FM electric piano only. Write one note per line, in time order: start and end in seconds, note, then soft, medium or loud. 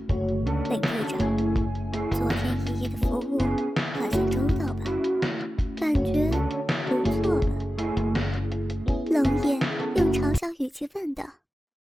0.00 0.09 A3 medium
0.00 0.12 C#4 medium
0.00 0.12 E4 medium
0.00 0.12 F#4 loud
0.09 1.13 D3 medium
0.09 1.12 A3 medium
0.09 1.14 F#4 medium
0.09 1.12 C#5 medium
1.19 2.95 A3 medium
1.19 2.95 C#4 medium
1.19 2.96 E4 medium
1.19 2.96 G#5 loud
3.02 4.05 B3 medium
3.02 4.05 C#4 medium
3.02 4.06 E4 medium
3.02 4.06 G#4 medium
4.11 5.87 A3 loud
4.11 5.88 C#4 medium
4.11 5.88 E4 medium
4.11 5.89 F#4 loud
5.94 6.98 D3 medium
5.94 6.97 A3 medium
5.94 6.99 F#4 medium
5.94 6.98 C#5 medium
7.04 8.80 A3 medium
7.04 8.80 C#4 medium
7.04 8.81 E4 medium
7.04 8.82 G#4 loud
8.86 9.90 B3 medium
8.86 9.90 C#4 medium
8.86 9.91 E4 medium
8.86 9.91 G#4 medium
9.96 10.38 A3 loud
9.96 10.38 C#4 medium
9.96 10.38 E4 medium
9.96 10.38 F#4 loud